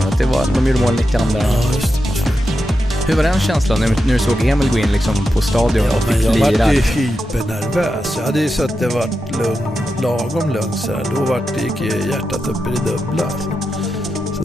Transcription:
Already playing: G2 D3
0.01 G3, closed hi-hat, shaker
0.12 A#3, kick, closed hi-hat, ride, shaker
0.23 A3, closed hi-hat, shaker
0.33 G1 F3, open hi-hat
0.44 G1 D#4, closed hi-hat, shaker
0.55 A3, kick, snare, closed hi-hat, mid tom, ride, shaker
0.65 G3, closed hi-hat, shaker
0.76 G2 D3 G3 G4, open hi-hat
0.87 D3 G3 A#3 G4, closed hi-hat, shaker
0.97 D3 G3 A3 G4, kick, closed hi-hat, ride, shaker
1.08 F3, closed hi-hat, shaker
1.19 G1 D3 G3 D#4 G4, snare, open hi-hat, mid tom
1.30 A3, closed hi-hat, shaker
1.40 G3, kick, snare, closed hi-hat, ride, shaker
1.51 G3, closed hi-hat, shaker
1.62 G1 A#3, open hi-hat
1.73 A3, closed hi-hat, shaker
1.83 F3, kick, closed hi-hat, mid tom, ride, shaker
1.94 D#4, closed hi-hat, shaker
2.05 G1 A3, open hi-hat
2.15 G1 G3, closed hi-hat, shaker
2.26 G3, kick, snare, closed hi-hat, ride, shaker
2.37 A#3, closed hi-hat, shaker
2.47 G1 D3 G3 A3 G4, open hi-hat, mid tom
2.58 D3 F3 G3 G4, closed hi-hat, shaker
2.69 D#4, kick, snare, closed hi-hat, ride, shaker
2.80 A3, closed hi-hat, shaker
2.90 G1 D3 G3 G4, open hi-hat
3.01 G3, closed hi-hat, shaker
3.12 A#3, kick, snare, closed hi-hat, mid tom, ride, shaker
3.22 A3, closed hi-hat, shaker
3.33 G2 F3, open hi-hat
3.44 D#4, closed hi-hat, shaker
3.55 A3, kick, closed hi-hat, ride, shaker
3.65 G3, closed hi-hat, shaker
3.76 G1 G3, open hi-hat, mid tom
3.87 G1 A#3, closed hi-hat, shaker
3.97 A3, kick, snare, closed hi-hat, ride, shaker
4.08 F3, closed hi-hat, shaker
4.19 G2 D3 G3 D#4 G4, open hi-hat
4.30 D3 G3 A3 G4, closed hi-hat, shaker
4.40 D3 G3 G4, kick, closed hi-hat, mid tom, ride, shaker
4.51 G3, closed hi-hat, shaker
4.62 G1 D3 G3 A#3 G4, snare, open hi-hat
4.72 A3, closed hi-hat, shaker
4.83 F3, kick, snare, closed hi-hat, ride, shaker
4.94 D#4, closed hi-hat, shaker
5.05 G1 A3, open hi-hat, mid tom
5.15 G3, closed hi-hat, shaker
5.26 G3, kick, closed hi-hat, ride, shaker
5.37 A#3, closed hi-hat, shaker
5.47 G1 A3, open hi-hat
5.58 G1 F3, closed hi-hat, shaker
5.69 D#4, kick, snare, closed hi-hat, mid tom, ride, shaker
5.80 A3, closed hi-hat, shaker
5.90 G1 D3 G3 G4, open hi-hat
6.01 D3 G3 G4, closed hi-hat, shaker
6.12 A#3, kick, snare, closed hi-hat, ride, shaker
6.22 A3, closed hi-hat, shaker
6.33 G1 D3 F3 G3 G4, open hi-hat, mid tom
6.44 D#4, closed hi-hat, shaker
6.55 A3, kick, snare, closed hi-hat, ride, shaker
6.65 G3, closed hi-hat, shaker
6.76 C2 G3, snare, open hi-hat
6.87 A#3, closed hi-hat, shaker
6.97 G2 D3 G3, shaker
7.08 A#3
7.14 G4
7.19 A3, shaker
7.29 F3, shaker
7.40 D#4, shaker
7.51 A3
7.62 D3 G3 G4, shaker
7.66 D6
7.72 D3 G3 G4, shaker
7.82 D3 G3 A#3 G4 D5, shaker
7.94 A3
8.04 D3 F3 G3 G4, shaker
8.15 D#4, shaker
8.26 A3, shaker
8.37 G3
8.47 G3, shaker
8.58 A#3, shaker
8.68 A3, shaker
8.79 F3
8.90 D#4, shaker
9.01 A3, shaker
9.11 G3, shaker
9.22 G3
9.33 D3 G3 A#3 G4, shaker
9.44 D3 G3 A3 G4, shaker
9.54 F3, shaker
9.65 D#4
9.76 D3 G3 A3 G4, shaker
9.87 G3, shaker
9.97 G3, shaker
10.08 A#3
10.19 A3, shaker
10.30 F3, shaker
10.40 D#4, shaker
10.51 A3
10.62 G3, shaker
10.72 G3, shaker
10.83 A#3, shaker
10.94 A3
11.05 D3 F3 G3 G4, shaker
11.15 D3 G3 D#4 G4, shaker
11.26 D3 G3 A3 G4, shaker
11.37 G3
11.47 D3 G3 G4, shaker
11.58 A#3, shaker
11.69 A3, shaker
11.80 F3
11.90 D#4, shaker
12.01 A3, shaker
12.12 G3, shaker
12.23 G3
12.33 A#3, shaker
12.44 A3, shaker
12.55 F3, shaker
12.66 D#4
12.76 D3 G3 A3 G4, shaker
12.87 D3 G3 G4, shaker
12.97 G3, shaker
13.08 A#3
13.19 D3 G3 G4, shaker
13.30 G3, shaker
13.40 G3, shaker
13.51 A3
13.62 G4, shaker
13.72 G3, shaker
13.83 A#3, shaker
13.94 A3
14.05 F3, shaker
14.15 D#4, shaker
14.26 A3, shaker
14.37 G3

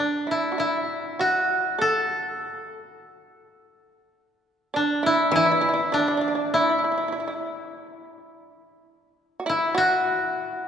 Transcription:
Already playing: D4
0.27 E4
0.31 E4
0.52 F#4
0.58 E4
1.19 F#4
1.79 A4
4.74 D4
5.03 E4
5.32 E3 E4
5.36 E4
5.46 E4
5.52 E4
5.61 E4
5.69 E4
5.74 E4
5.92 D4
5.99 D4
6.08 D4
6.17 D4
6.21 D4
6.28 D4
6.35 D4
6.54 E4
6.61 E4
6.69 E4
6.79 E4
6.84 E4
6.92 E4
6.98 E4
7.08 E4
7.12 E4
7.20 E4
7.28 E4
9.40 F#4
9.46 E4
9.75 F#4

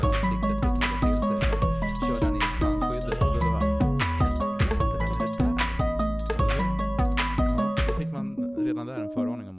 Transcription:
0.03 G#1 G#2 C#5 C#6, kick, closed hi-hat
0.10 clap, closed hi-hat
0.16 closed hi-hat
0.23 F#3 B5 B6, closed hi-hat
0.43 G#3 C#5 C#6, closed hi-hat
0.63 G#1 B3, kick, closed hi-hat
0.69 closed hi-hat
0.76 closed hi-hat
0.82 B5 B6, clap, closed hi-hat
1.02 G#1 B3 D#5 D#6, kick, closed hi-hat
1.13 closed hi-hat
1.22 G#3 C#5 C#6, closed hi-hat
1.42 G#1, kick, clap, open hi-hat
1.53 cross-stick
1.62 E1 E3 C#5 C#6, kick, closed hi-hat
1.82 G#3 B5 B6, closed hi-hat
1.89 closed hi-hat
1.95 closed hi-hat
2.02 B3 C#5 C#6, closed hi-hat
2.08 closed hi-hat
2.15 closed hi-hat
2.21 E1 D#4, kick, closed hi-hat
2.41 B5 B6, clap, closed hi-hat
2.52 B1
2.61 E1 D#4 D#5 D#6, kick, closed hi-hat
2.81 B3 D#5 D#6, closed hi-hat
3.01 closed hi-hat
3.08 cross-stick, closed hi-hat
3.14 closed hi-hat
3.21 C#2 C#3 C#5 C#6, kick, closed hi-hat
3.28 closed hi-hat
3.34 closed hi-hat
3.41 E3 B5 B6, closed hi-hat
3.61 G#3 C#5 C#6, closed hi-hat
3.80 C#3 B3, kick, closed hi-hat
4.00 E2 B5 B6, clap, closed hi-hat
4.20 C#2 B3 D#5 D#6, kick, closed hi-hat
4.26 closed hi-hat
4.31 closed hi-hat
4.36 closed hi-hat
4.40 G#3 C#5 C#6, closed hi-hat
4.60 C#2, kick, clap, closed hi-hat
4.67 cross-stick, closed hi-hat
4.73 closed hi-hat
4.80 A1 A2 C#5 C#6, kick, closed hi-hat
5.00 E3 B5 B6, closed hi-hat
5.07 closed hi-hat
5.13 closed hi-hat
5.20 A3 C#5 C#6, closed hi-hat
5.26 closed hi-hat
5.33 closed hi-hat
5.40 A1 B3, kick, closed hi-hat
5.59 B5 B6, clap, closed hi-hat
5.79 A1 B3 D#5 D#6, kick, closed hi-hat
5.99 A3 D#5 D#6, closed hi-hat
6.19 closed hi-hat
6.26 cross-stick, closed hi-hat
6.32 closed hi-hat
6.39 G#1 G#2 C#5 C#6, kick, closed hi-hat
6.46 clap, closed hi-hat
6.52 closed hi-hat
6.59 F#3 B5 B6, closed hi-hat
6.79 G#3 C#5 C#6, closed hi-hat
6.98 G#1 B3, kick, closed hi-hat
7.05 closed hi-hat
7.12 closed hi-hat
7.18 B5 B6, clap, closed hi-hat
7.38 G#1 B3 D#5 D#6, kick, closed hi-hat
7.49 closed hi-hat
7.58 G#3 C#5 C#6, closed hi-hat
7.78 G#1, kick, clap, open hi-hat
7.89 cross-stick
7.97 E3 C#5
8.18 G#3 B5 B6
8.38 B3 C#5 C#6
8.57 D#4
8.77 B5 B6
8.97 D#4 D#5 D#6
9.17 B3 D#5 D#6

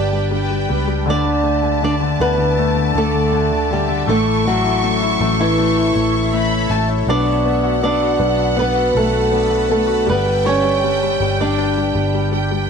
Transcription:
Already playing: G1 G3 B3 D4 G4 B4 D5 G5 A5 B5
0.12 G3
0.31 G3 D4 G5
0.50 G3
0.69 C#2 G3 B3
0.87 G3
1.06 D2 D3 D4 A4 D5 E5 A5 D6
1.10 D5
1.25 D3
1.43 D3 A3
1.63 D3
1.82 D3 D4 D5
2.01 D3
2.19 D2 D3 B3 E4 B4
2.38 D3
2.57 A3 D4
2.77 D3
2.95 D2 D3 A3 A4
3.14 D3
3.33 D3 D4
3.52 D3
3.70 D3 G3 A3 G4
3.89 D3
4.07 A1 A2 A3 A4 C#5 C#6
4.26 E4
4.45 F#3 A3 F#4
4.64 E4
4.83 A3 C#4
5.02 E4
5.20 A1 A3 E4
5.40 E3 E4
5.58 A3 C#4
5.78 E4
5.95 A1 A3
6.15 E4
6.33 A3 C#4 B5
6.52 E4
6.70 A1 A3 A5
6.89 E4
7.07 B1 B2 B3 D4 B4 D5 F#5 A5 B5
7.26 F#4
7.45 A3 B3
7.63 F#4
7.83 B3 D4 D5
8.01 F#4
8.19 B1 B3 F#4
8.37 F#4
8.56 B3 D4 B4
8.61 B3
8.74 F#4
8.92 B1 A3 B3
8.97 A3 A4
9.13 F#4
9.31 B3 D4
9.50 F#4
9.69 A3 B3 A4
9.74 A3
9.87 F#4
10.06 G1 G3 G4 B4 G5
10.12 B3
10.25 G3
10.45 G3 B3 C#4 C#5
10.64 G3
10.84 G3
11.03 G3
11.20 G1 G3
11.40 G3 D4 D5
11.58 D4
11.77 G3
11.95 G1 G3 B3
12.14 G3
12.32 G3 D4 G5
12.51 G3

